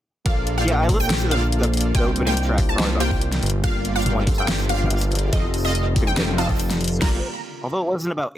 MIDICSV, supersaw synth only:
0, 0, Header, 1, 2, 480
1, 0, Start_track
1, 0, Key_signature, -2, "minor"
1, 0, Tempo, 422535
1, 292, Time_signature, 4, 2, 24, 8
1, 9417, End_track
2, 0, Start_track
2, 0, Title_t, "Supersaw synth"
2, 0, Program_c, 0, 81
2, 291, Note_on_c, 0, 58, 95
2, 291, Note_on_c, 0, 65, 87
2, 291, Note_on_c, 0, 69, 89
2, 291, Note_on_c, 0, 74, 91
2, 291, Note_on_c, 0, 77, 105
2, 626, Note_off_c, 0, 58, 0
2, 626, Note_off_c, 0, 65, 0
2, 626, Note_off_c, 0, 69, 0
2, 626, Note_off_c, 0, 74, 0
2, 626, Note_off_c, 0, 77, 0
2, 655, Note_on_c, 0, 65, 74
2, 656, Note_on_c, 0, 58, 77
2, 656, Note_on_c, 0, 69, 73
2, 656, Note_on_c, 0, 74, 75
2, 656, Note_on_c, 0, 79, 88
2, 1463, Note_off_c, 0, 65, 0
2, 1464, Note_off_c, 0, 58, 0
2, 1464, Note_off_c, 0, 69, 0
2, 1464, Note_off_c, 0, 74, 0
2, 1464, Note_off_c, 0, 79, 0
2, 1491, Note_on_c, 0, 65, 82
2, 1491, Note_on_c, 0, 69, 84
2, 1491, Note_on_c, 0, 74, 82
2, 1491, Note_on_c, 0, 77, 101
2, 1492, Note_on_c, 0, 58, 91
2, 2184, Note_off_c, 0, 58, 0
2, 2184, Note_off_c, 0, 65, 0
2, 2184, Note_off_c, 0, 69, 0
2, 2184, Note_off_c, 0, 74, 0
2, 2184, Note_off_c, 0, 77, 0
2, 2210, Note_on_c, 0, 77, 86
2, 2211, Note_on_c, 0, 58, 77
2, 2211, Note_on_c, 0, 65, 70
2, 2211, Note_on_c, 0, 67, 68
2, 2211, Note_on_c, 0, 72, 70
2, 2373, Note_off_c, 0, 67, 0
2, 2373, Note_off_c, 0, 77, 0
2, 2374, Note_off_c, 0, 58, 0
2, 2374, Note_off_c, 0, 65, 0
2, 2374, Note_off_c, 0, 72, 0
2, 2575, Note_on_c, 0, 58, 94
2, 2575, Note_on_c, 0, 67, 85
2, 2575, Note_on_c, 0, 72, 85
2, 2575, Note_on_c, 0, 77, 104
2, 2576, Note_on_c, 0, 65, 84
2, 3383, Note_off_c, 0, 58, 0
2, 3383, Note_off_c, 0, 67, 0
2, 3383, Note_off_c, 0, 72, 0
2, 3383, Note_off_c, 0, 77, 0
2, 3384, Note_off_c, 0, 65, 0
2, 3411, Note_on_c, 0, 58, 80
2, 3411, Note_on_c, 0, 65, 76
2, 3411, Note_on_c, 0, 67, 76
2, 3411, Note_on_c, 0, 72, 76
2, 3411, Note_on_c, 0, 77, 88
2, 3506, Note_off_c, 0, 58, 0
2, 3506, Note_off_c, 0, 65, 0
2, 3506, Note_off_c, 0, 67, 0
2, 3506, Note_off_c, 0, 72, 0
2, 3506, Note_off_c, 0, 77, 0
2, 3536, Note_on_c, 0, 58, 75
2, 3536, Note_on_c, 0, 65, 70
2, 3536, Note_on_c, 0, 67, 70
2, 3536, Note_on_c, 0, 72, 68
2, 3536, Note_on_c, 0, 79, 85
2, 3632, Note_off_c, 0, 58, 0
2, 3632, Note_off_c, 0, 65, 0
2, 3632, Note_off_c, 0, 67, 0
2, 3632, Note_off_c, 0, 72, 0
2, 3632, Note_off_c, 0, 79, 0
2, 4131, Note_on_c, 0, 58, 96
2, 4131, Note_on_c, 0, 65, 88
2, 4131, Note_on_c, 0, 67, 88
2, 4131, Note_on_c, 0, 74, 85
2, 4131, Note_on_c, 0, 77, 104
2, 4466, Note_off_c, 0, 58, 0
2, 4466, Note_off_c, 0, 65, 0
2, 4466, Note_off_c, 0, 67, 0
2, 4466, Note_off_c, 0, 74, 0
2, 4466, Note_off_c, 0, 77, 0
2, 4496, Note_on_c, 0, 58, 82
2, 4496, Note_on_c, 0, 65, 77
2, 4496, Note_on_c, 0, 67, 74
2, 4496, Note_on_c, 0, 74, 74
2, 4496, Note_on_c, 0, 79, 88
2, 5304, Note_off_c, 0, 58, 0
2, 5304, Note_off_c, 0, 65, 0
2, 5304, Note_off_c, 0, 67, 0
2, 5304, Note_off_c, 0, 74, 0
2, 5304, Note_off_c, 0, 79, 0
2, 5331, Note_on_c, 0, 58, 91
2, 5331, Note_on_c, 0, 67, 83
2, 5331, Note_on_c, 0, 74, 84
2, 5331, Note_on_c, 0, 77, 103
2, 5332, Note_on_c, 0, 65, 84
2, 6024, Note_off_c, 0, 58, 0
2, 6024, Note_off_c, 0, 65, 0
2, 6024, Note_off_c, 0, 67, 0
2, 6024, Note_off_c, 0, 74, 0
2, 6024, Note_off_c, 0, 77, 0
2, 6051, Note_on_c, 0, 60, 78
2, 6051, Note_on_c, 0, 65, 73
2, 6051, Note_on_c, 0, 69, 68
2, 6051, Note_on_c, 0, 75, 73
2, 6051, Note_on_c, 0, 77, 87
2, 6214, Note_off_c, 0, 60, 0
2, 6214, Note_off_c, 0, 65, 0
2, 6214, Note_off_c, 0, 69, 0
2, 6214, Note_off_c, 0, 75, 0
2, 6214, Note_off_c, 0, 77, 0
2, 6415, Note_on_c, 0, 60, 91
2, 6415, Note_on_c, 0, 77, 107
2, 6416, Note_on_c, 0, 65, 86
2, 6416, Note_on_c, 0, 69, 86
2, 6416, Note_on_c, 0, 75, 89
2, 7223, Note_off_c, 0, 60, 0
2, 7223, Note_off_c, 0, 77, 0
2, 7224, Note_off_c, 0, 65, 0
2, 7224, Note_off_c, 0, 69, 0
2, 7224, Note_off_c, 0, 75, 0
2, 7252, Note_on_c, 0, 60, 79
2, 7252, Note_on_c, 0, 65, 77
2, 7252, Note_on_c, 0, 69, 76
2, 7252, Note_on_c, 0, 75, 76
2, 7252, Note_on_c, 0, 77, 89
2, 7346, Note_off_c, 0, 60, 0
2, 7346, Note_off_c, 0, 69, 0
2, 7346, Note_off_c, 0, 75, 0
2, 7346, Note_off_c, 0, 77, 0
2, 7347, Note_off_c, 0, 65, 0
2, 7375, Note_on_c, 0, 69, 70
2, 7376, Note_on_c, 0, 60, 75
2, 7376, Note_on_c, 0, 65, 67
2, 7376, Note_on_c, 0, 75, 70
2, 7376, Note_on_c, 0, 79, 85
2, 7472, Note_off_c, 0, 60, 0
2, 7472, Note_off_c, 0, 65, 0
2, 7472, Note_off_c, 0, 69, 0
2, 7472, Note_off_c, 0, 75, 0
2, 7472, Note_off_c, 0, 79, 0
2, 7971, Note_on_c, 0, 65, 81
2, 7971, Note_on_c, 0, 74, 85
2, 7971, Note_on_c, 0, 77, 97
2, 7972, Note_on_c, 0, 58, 88
2, 7972, Note_on_c, 0, 67, 79
2, 8152, Note_off_c, 0, 58, 0
2, 8152, Note_off_c, 0, 65, 0
2, 8152, Note_off_c, 0, 67, 0
2, 8152, Note_off_c, 0, 74, 0
2, 8152, Note_off_c, 0, 77, 0
2, 9417, End_track
0, 0, End_of_file